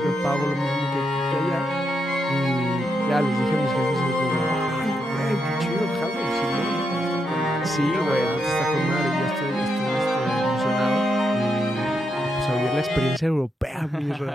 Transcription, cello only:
0.02 0.09 F#3 medium
0.21 0.40 F3 medium
0.39 0.57 D#3 medium
0.57 1.67 C#3 medium
1.69 2.83 F3 medium
2.81 3.57 G#3 loud
3.56 3.92 G3 loud
3.93 4.32 F3 loud
4.30 4.69 D#3 loud
4.67 5.04 C3 medium
5.04 5.41 C#3 loud
5.41 5.62 D#3 loud
5.60 5.80 F3 loud
5.78 6.15 G3 loud
6.16 6.54 A#3 loud
6.53 6.73 G#3 loud
6.71 6.91 G3 loud
6.90 7.26 F3 loud
7.27 7.65 D#3 loud
7.64 7.82 G3 loud
7.82 7.90 F3 medium
8.01 8.38 G3 loud
8.38 8.75 D#3 loud
8.76 9.13 F3 loud
9.13 9.50 G3 loud
9.51 9.88 G#3 loud
9.89 10.27 D#3 loud
10.26 10.65 G3 loud
10.63 11.75 G#3 loud
11.76 12.12 C3 medium
12.13 12.52 C#3 medium
12.50 12.88 D#3 medium
12.88 13.17 F3 medium

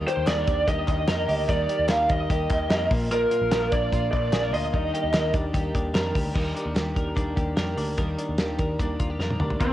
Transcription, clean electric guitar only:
0.00 1.47 D#3 medium
0.00 0.48 D#4 medium
0.00 0.27 A#4 medium
0.07 0.67 G4 medium
0.27 0.38 G#4 medium
0.38 1.07 A#4 medium
0.48 1.51 D4 medium
0.68 1.27 G4 medium
1.09 1.90 A#4 medium
1.29 1.68 G4 medium
1.48 2.95 D#3 medium
1.69 2.29 G4 medium
1.90 2.70 A#4 medium
2.30 2.95 G4 medium
2.71 3.52 A#4 medium
2.91 3.10 A#2 medium
3.11 4.73 A#2 medium
3.32 3.92 F4 medium
3.52 4.33 A#4 medium
3.73 4.12 D4 medium
3.93 4.52 F4 medium
4.13 5.33 D4 medium
4.33 4.43 G#4 medium
4.43 4.77 A#4 medium
4.53 4.77 F4 medium
4.73 6.34 D#3 medium
4.94 5.53 G4 medium
5.14 5.94 A#4 medium
5.33 5.74 D4 medium
5.54 6.15 G4 medium
5.75 6.54 D4 medium
5.94 6.34 A#4 medium
6.15 6.75 G4 medium
6.34 7.97 D#3 medium
6.34 6.96 A#4 medium
6.54 7.15 D4 medium
6.75 7.35 G4 medium
6.96 7.56 A#4 medium
7.16 7.76 D4 medium
7.36 8.38 G4 medium
7.57 7.98 A#4 medium
7.77 8.17 D4 medium
7.98 9.60 D#3 medium
7.98 8.59 A#4 medium
8.18 8.78 D4 medium
8.39 8.99 G4 medium
8.59 9.19 A#4 medium
8.79 9.39 D4 medium
8.99 9.10 F4 medium
9.10 9.65 G4 soft
9.20 9.61 A#4 medium
9.40 9.65 D4 medium
9.60 9.73 D#3 medium
9.60 9.73 F4 medium

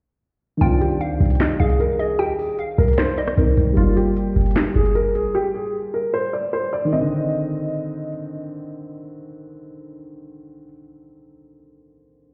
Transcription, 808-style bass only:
0.61 1.02 C2 loud
1.01 1.19 D2 loud
1.20 1.58 C2 loud
1.60 2.21 C2 loud
2.19 2.50 D#2 loud
2.49 2.77 C2 loud
2.78 3.35 C2 loud
3.37 3.56 C2 loud
3.57 3.76 C2 loud
3.77 4.34 G1 loud
4.36 4.55 G1 loud
4.76 5.17 G1 loud
5.15 5.26 A#1 loud
5.25 5.34 G1 loud

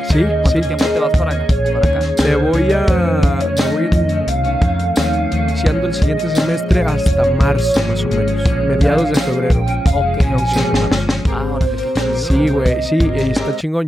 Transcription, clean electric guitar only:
0.09 0.62 D#3 medium
0.09 0.62 A#3 medium
0.09 0.62 C#4 medium
0.09 0.60 G#4 medium
0.61 0.78 A#3 soft
0.61 0.78 C#4 soft
0.61 0.79 G#4 medium
0.78 1.31 D#3 medium
0.78 1.31 A#3 medium
0.78 1.30 C#4 medium
0.78 1.29 G#4 medium
1.30 1.66 A#3 soft
1.30 1.65 C#4 medium
1.30 1.63 G#4 medium
1.65 1.83 A#3 soft
1.65 1.83 C#4 medium
1.65 1.83 G#4 medium
1.83 2.16 D#3 medium
1.83 2.17 A#3 medium
1.83 2.18 C#4 medium
1.83 2.18 G#4 medium
2.17 2.51 D#3 medium
2.17 2.52 A#3 medium
2.17 2.53 C#4 medium
2.17 2.54 G#4 medium
2.52 2.70 D#3 medium
2.52 2.70 A#3 medium
2.52 2.69 C#4 medium
2.52 2.68 G#4 medium
2.69 2.88 A#3 soft
2.69 2.88 C#4 soft
2.69 2.87 G#4 medium
2.87 3.40 F2 medium
2.87 3.40 D#3 medium
2.87 3.40 A3 medium
2.87 3.38 C#4 medium
3.39 3.56 D#3 soft
3.39 3.57 A3 soft
3.39 3.57 C#4 medium
3.57 4.09 F2 medium
3.57 4.09 D#3 medium
3.57 4.09 A3 medium
3.57 4.07 C#4 medium
4.09 4.45 D#3 soft
4.09 4.44 A3 medium
4.09 4.42 C#4 medium
4.44 4.61 D#3 soft
4.44 4.62 A3 medium
4.44 4.61 C#4 medium
4.61 4.95 F2 medium
4.61 4.96 D#3 medium
4.61 4.96 A3 medium
4.61 4.97 C#4 medium
4.96 5.29 F2 medium
4.96 5.30 D#3 medium
4.96 5.31 A3 medium
4.96 5.32 C#4 loud
5.30 5.48 F2 medium
5.30 5.49 D#3 medium
5.30 5.48 A3 medium
5.30 5.46 C#4 medium
5.48 5.66 D#3 soft
5.48 5.66 A3 medium
5.48 5.66 C#4 medium
5.65 6.18 A#2 medium
5.65 6.18 F3 medium
5.65 6.18 G#3 medium
5.65 6.16 C#4 medium
6.17 6.35 F3 soft
6.17 6.36 G#3 soft
6.17 6.35 C#4 medium
6.35 6.88 A#2 medium
6.35 6.88 F3 medium
6.35 6.88 G#3 medium
6.35 6.86 C#4 medium
6.87 7.24 F3 soft
6.87 7.23 G#3 soft
6.87 7.21 C#4 medium
7.22 7.40 F3 medium
7.22 7.41 G#3 soft
7.22 7.40 C#4 medium
7.40 7.73 A#2 medium
7.40 7.74 F3 medium
7.40 7.75 G#3 medium
7.40 7.76 C#4 medium
7.75 8.08 A#2 loud
7.75 8.09 F3 loud
7.75 8.11 G#3 loud
7.75 8.11 C#4 loud
8.09 8.27 A#2 medium
8.09 8.28 F3 medium
8.09 8.27 G#3 medium
8.09 8.26 C#4 medium
8.27 8.44 F3 medium
8.27 8.45 G#3 medium
8.27 8.45 C#4 medium
8.45 8.97 A#2 medium
8.45 8.98 F3 medium
8.45 8.97 G#3 medium
8.45 8.96 C#4 medium
8.97 9.14 F3 soft
8.97 9.15 G#3 soft
8.97 9.15 C#4 medium
9.14 9.67 A#2 medium
9.14 9.68 F3 medium
9.14 9.67 G#3 medium
9.14 9.65 C#4 medium
9.66 10.03 F3 soft
9.66 10.02 G#3 medium
9.66 10.00 C#4 medium
10.01 10.19 F3 soft
10.01 10.20 G#3 soft
10.01 10.19 C#4 medium
10.19 10.37 A#2 medium
10.19 10.38 F3 medium
10.19 10.37 G#3 medium
10.19 10.36 C#4 medium
10.37 10.54 F3 soft
10.37 10.55 G#3 soft
10.37 10.55 C#4 medium
10.54 10.88 A#2 medium
10.54 10.89 F3 medium
10.54 10.90 G#3 medium
10.54 10.91 C#4 loud
10.89 11.07 A#2 medium
10.89 11.08 F3 medium
10.89 11.07 G#3 medium
10.89 11.05 C#4 medium
11.07 11.24 F3 medium
11.07 11.23 G#3 medium
11.07 11.25 C#4 medium
11.25 11.77 G#3 medium
11.25 11.78 C4 medium
11.25 11.78 G4 medium
11.25 11.76 A#4 medium
11.77 11.95 C4 soft
11.77 11.95 G4 soft
11.77 11.95 A#4 soft
11.95 12.13 G#3 medium
11.95 12.13 C4 medium
11.95 12.12 G4 medium
11.95 12.11 A#4 medium
12.12 12.30 C4 soft
12.12 12.31 G4 soft
12.12 12.30 A#4 soft
12.30 12.48 G#3 medium
12.30 12.48 C4 medium
12.30 12.48 G4 medium
12.30 12.46 A#4 medium
12.47 13.00 C4 soft
12.47 13.01 G4 soft
12.47 13.00 A#4 soft
13.00 13.34 G#3 medium
13.00 13.35 C4 medium
13.00 13.35 G4 medium
13.00 13.36 A#4 medium
13.35 13.61 G#3 medium
13.35 13.61 C4 medium
13.35 13.61 G4 medium
13.35 13.61 A#4 medium

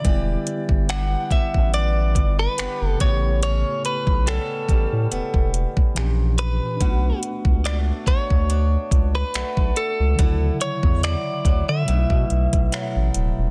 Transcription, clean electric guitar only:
0.00 0.89 D5 medium
0.90 1.32 F#5 loud
1.32 1.74 E5 medium
1.74 2.39 D5 loud
2.39 2.87 B4 medium
2.87 3.01 A4 medium
3.01 3.40 C#5 medium
3.43 3.82 C#5 loud
3.86 4.29 B4 medium
4.28 5.50 A4 medium
6.39 7.19 B4 loud
7.66 7.77 D5 medium
8.08 9.15 C#5 medium
9.15 9.78 B4 medium
9.77 10.57 A4 medium
10.61 11.04 C#5 medium
11.04 11.65 D5 loud
11.69 13.11 E5 medium

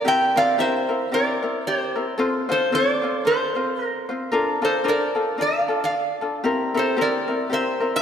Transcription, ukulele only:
0.05 0.35 C4 medium
0.05 0.35 E4 medium
0.05 0.35 G4 medium
0.05 0.34 A#4 medium
0.36 0.57 C4 medium
0.36 0.58 E4 medium
0.36 0.57 G4 medium
0.36 0.58 A#4 medium
0.58 0.89 C4 medium
0.58 0.88 E4 medium
0.58 0.89 G4 medium
0.58 0.88 A#4 medium
0.89 1.11 C4 soft
0.89 1.12 E4 medium
0.89 1.12 A#4 medium
1.12 1.42 C4 medium
1.12 1.42 E4 medium
1.12 1.42 G4 medium
1.12 1.41 A#4 medium
1.43 1.97 C4 soft
1.43 1.95 E4 medium
1.43 1.94 A#4 medium
1.96 2.17 C4 soft
1.96 2.19 E4 soft
1.96 2.18 A#4 medium
2.18 2.49 C4 loud
2.18 2.48 F4 medium
2.18 2.48 A4 medium
2.18 2.48 C5 medium
2.49 2.71 C4 medium
2.49 2.72 F4 medium
2.49 2.71 A4 medium
2.49 2.71 C5 medium
2.72 3.02 C4 medium
2.72 3.02 F4 medium
2.72 3.02 A4 medium
2.72 3.01 C5 medium
3.02 3.24 C4 soft
3.02 3.25 F4 soft
3.02 3.25 C5 medium
3.25 3.56 C4 medium
3.25 3.55 F4 medium
3.25 3.55 A4 medium
3.25 3.54 C5 medium
3.55 4.09 C4 soft
3.55 4.09 F4 medium
3.55 4.08 C5 medium
4.09 4.32 C4 soft
4.09 4.32 F4 soft
4.09 4.31 C5 medium
4.32 4.61 D4 medium
4.32 4.61 F4 medium
4.32 4.61 A4 medium
4.32 4.62 A#4 medium
4.62 4.83 D4 medium
4.62 4.84 F4 medium
4.62 4.84 A4 medium
4.62 4.83 A#4 medium
4.84 5.15 D4 medium
4.84 5.15 F4 medium
4.84 5.14 A4 medium
4.84 5.15 A#4 medium
5.15 5.37 D4 soft
5.15 5.38 F4 soft
5.15 5.38 A4 medium
5.38 5.68 D4 medium
5.38 5.69 F4 medium
5.38 5.67 A4 medium
5.38 5.68 A#4 medium
5.68 6.22 D4 soft
5.68 6.21 F4 soft
5.68 6.20 A4 medium
6.21 6.44 D4 soft
6.21 6.44 F4 soft
6.21 6.44 A4 medium
6.44 6.74 C4 medium
6.44 6.74 E4 medium
6.44 6.74 G4 medium
6.44 6.73 A#4 medium
6.74 6.96 C4 medium
6.74 6.97 E4 medium
6.74 6.95 G4 medium
6.74 6.97 A#4 medium
6.97 7.28 C4 medium
6.97 7.28 E4 medium
6.97 7.27 G4 medium
6.97 7.26 A#4 medium
7.28 7.49 C4 soft
7.28 7.50 E4 soft
7.28 7.50 A#4 medium
7.50 7.81 C4 medium
7.50 7.80 E4 medium
7.50 7.80 G4 medium
7.50 7.79 A#4 medium
7.80 8.02 C4 soft
7.80 8.02 E4 soft
7.80 8.02 A#4 medium

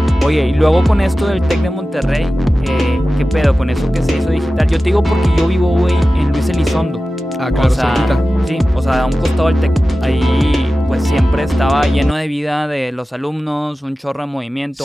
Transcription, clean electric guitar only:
0.08 0.25 C4 medium
0.08 0.25 E4 medium
0.08 0.25 F4 medium
0.08 0.25 A4 loud
0.72 0.83 C4 medium
0.72 0.83 E4 medium
0.72 0.83 F4 medium
0.72 0.83 A4 medium
0.85 1.07 C4 medium
0.85 1.07 E4 medium
0.85 1.07 F4 medium
2.66 2.96 C4 medium
2.66 2.97 E4 medium
2.66 2.97 F4 medium
2.66 2.97 C5 medium
5.05 5.22 C4 medium
5.05 5.22 E4 medium
5.05 5.22 F4 medium
5.05 5.22 A4 medium
5.24 5.41 C4 medium
5.24 5.41 E4 medium
5.24 5.41 F4 medium
5.24 5.41 A4 loud
5.89 5.99 C4 medium
5.89 5.99 E4 medium
5.89 5.99 F4 medium
5.89 5.99 A4 medium
6.02 6.24 C4 medium
6.02 6.24 E4 medium
6.02 6.24 F4 medium
6.02 6.24 A4 medium
7.82 8.13 C4 medium
7.82 8.13 E4 medium
7.82 8.13 F4 medium
7.82 8.13 C5 medium
10.21 10.38 C4 medium
10.21 10.38 E4 medium
10.21 10.38 F4 medium
10.21 10.38 A4 medium
10.40 10.57 C4 medium
10.40 10.57 E4 medium
10.40 10.57 F4 medium
10.40 10.57 A4 loud
11.05 11.15 C4 medium
11.05 11.15 E4 medium
11.05 11.15 F4 medium
11.05 11.15 A4 medium
11.18 11.40 C4 medium
11.18 11.40 E4 medium
11.18 11.40 F4 medium
11.18 11.40 A4 medium

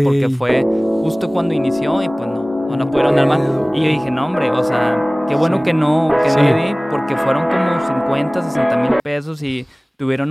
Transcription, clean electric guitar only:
0.49 1.55 A2 medium
0.49 1.56 F#3 medium
0.49 1.55 C#4 medium
0.49 1.54 E4 medium
1.55 1.89 F#3 soft
1.55 1.90 C#4 soft
1.55 1.90 E4 soft
1.90 2.96 A2 medium
1.90 2.96 F#3 medium
1.90 2.95 C#4 medium
1.90 2.93 E4 medium
2.93 4.37 G#3 soft
2.93 4.36 B3 soft
2.93 4.33 D#4 medium
2.99 4.69 E3 soft
4.34 4.70 G#3 soft
4.34 4.71 B3 soft
4.34 4.70 D#4 soft
4.70 6.10 E3 medium
4.70 6.12 G#3 medium
4.70 6.12 B3 medium
4.75 6.13 D#4 medium
6.11 7.16 C#3 medium
6.11 7.17 G#3 medium
6.11 7.16 B3 medium
6.11 7.13 E4 medium
7.15 7.50 G#3 soft
7.15 7.50 B3 soft
7.15 7.51 E4 soft
7.50 8.56 C#3 medium
7.50 8.56 G#3 medium
7.50 8.56 B3 medium
7.50 8.54 E4 medium
8.55 8.91 G#3 soft
8.55 8.92 B3 soft
8.55 8.91 E4 soft
8.91 9.00 B2 medium
8.91 9.00 F#3 medium
8.91 9.00 A3 medium
8.91 9.00 D#4 medium

